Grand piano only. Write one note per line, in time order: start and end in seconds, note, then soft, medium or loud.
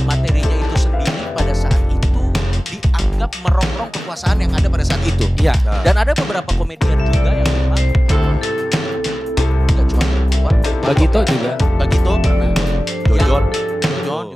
0.00 0.15 C3 medium
0.00 0.16 C4 medium
0.00 0.16 E4 medium
0.00 0.16 A4 medium
0.12 0.28 E5 medium
0.30 0.43 D5 medium
0.42 1.38 C3 medium
0.42 1.39 C4 medium
0.42 0.51 D#4 medium
0.42 0.76 A4 medium
0.42 0.60 E5 medium
0.50 1.42 E4 medium
0.62 0.74 A5 medium
0.75 0.92 G4 medium
0.75 0.92 C5 medium
0.75 0.91 G5 medium
0.93 1.07 B4 medium
0.93 1.06 E5 medium
0.93 1.06 F5 medium
1.07 1.24 D5 medium
1.07 1.24 G5 medium
1.25 1.56 B4 medium
1.25 1.55 E5 medium
1.38 1.65 F3 medium
1.38 1.65 D4 medium
1.38 1.66 G4 medium
1.38 1.66 A4 loud
1.38 1.69 A5 medium
6.81 7.81 C3 medium
6.81 7.81 C4 medium
6.81 7.82 E4 medium
6.81 7.82 A4 loud
8.08 9.08 C3 medium
8.08 9.09 C4 medium
8.08 9.09 E4 medium
8.08 9.10 A4 loud
9.37 10.37 C3 medium
9.37 10.37 C4 medium
9.37 10.37 E4 medium
9.37 10.38 A4 loud
10.33 10.50 E5 medium
10.52 10.64 D5 medium
10.64 11.60 C3 medium
10.64 11.60 C4 medium
10.64 10.72 D#4 medium
10.64 10.97 A4 loud
10.64 10.81 E5 medium
10.72 11.64 E4 medium
10.83 10.96 A5 medium
10.96 11.13 G4 medium
10.96 11.13 C5 medium
10.96 11.13 G5 medium
11.14 11.28 B4 medium
11.14 11.28 E5 medium
11.14 11.27 F5 medium
11.28 11.45 D5 medium
11.28 11.45 G5 medium
11.47 11.77 B4 medium
11.47 11.77 E5 medium
11.59 11.86 F3 medium
11.59 11.87 D4 medium
11.59 11.87 G4 medium
11.59 11.87 A4 loud
11.59 11.90 A5 medium
11.91 12.91 F3 medium
11.91 12.92 D4 medium
11.91 12.92 G4 medium
11.91 12.92 A4 loud
13.18 14.13 F3 medium
13.18 14.13 D4 medium
13.18 14.13 G4 medium
13.18 13.27 G#4 medium
13.27 14.13 A4 loud